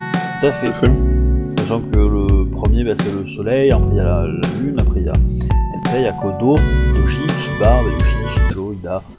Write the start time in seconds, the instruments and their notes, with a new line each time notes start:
Already playing: tine electric piano C#3 E3 F#3 A3 F#4 A5, muted trumpet F#4
0.14 tine electric piano F#5, snare
0.50 tine electric piano D5
0.83 upright bass B1, tine electric piano D3 A3 B3 C#4, kick
0.88 tine electric piano F#4
1.58 snare
1.79 muted upright bass stroke
1.94 upright bass A1, kick
2.29 upright bass A1, kick
2.65 kick
2.99 snare
3.69 upright bass F#1, tine electric piano C#3 E3 F#3 A3, kick
3.74 tine electric piano F#4
4.43 snare
4.65 muted upright bass stroke
4.79 upright bass C#2, kick
5.15 upright bass B1, kick
5.50 tine electric piano A5, kick
5.85 tine electric piano F#5, snare
6.22 tine electric piano D5
6.55 upright bass B1, tine electric piano C#3 D3 A3 B3, string section A4 D5 B5 C#6, muted trumpet B4, kick, closed hi-hat
6.60 tine electric piano F#4
6.92 muted trumpet D5, shaker
7.28 snare, closed hi-hat
7.51 muted upright bass stroke
7.63 upright bass A1, kick, closed hi-hat, shaker
7.99 upright bass A1, muted trumpet C#5, kick, closed hi-hat
8.24 muted trumpet B4
8.36 muted trumpet A4, kick, shaker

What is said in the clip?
Tout à fait. Sachant que le premier, bah, c'est le soleil, après il y a la, la lune, après il y a Entei, Akodo, Doji, Shiba, Bayushi, Shinjo, Ida,